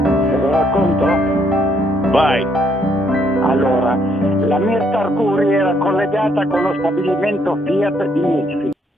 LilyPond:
<<
  \new Staff \with { instrumentName = "Grand piano" } { \time 4/4 \key c \lydian \tempo 4 = 53 << { r8 g''16 r16 <d''' g''' c''''>4 r8 g''16 r16 <c''' g''' b'''>4 | r8 fis''16 r4 r16 <d''' g''' b'''>2 | } \\ { e''16 d''16 e''16 g,16 e''16 d''16 <e'' g''>16 g,16 e''16 b'16 e''16 g,16 e''16 b'16 <e'' g''>16 g,16 | d''16 b'16 d''16 d16 d''16 b'16 <d'' fis''>16 d16 d''16 b'16 <d'' fis''>16 d16 d''16 b'16 <d'' fis''>16 d16 | } >> }
  \new Staff \with { instrumentName = "Grand piano" } { \clef bass \time 4/4 \key c \lydian c,4 \tuplet 3/2 { d'8 g,4 } c,4 \tuplet 3/2 { c'8 g,4 } | g,4 \tuplet 3/2 { d'8 d4 } d8 r8 \tuplet 3/2 { d'8 d4 } | }
>>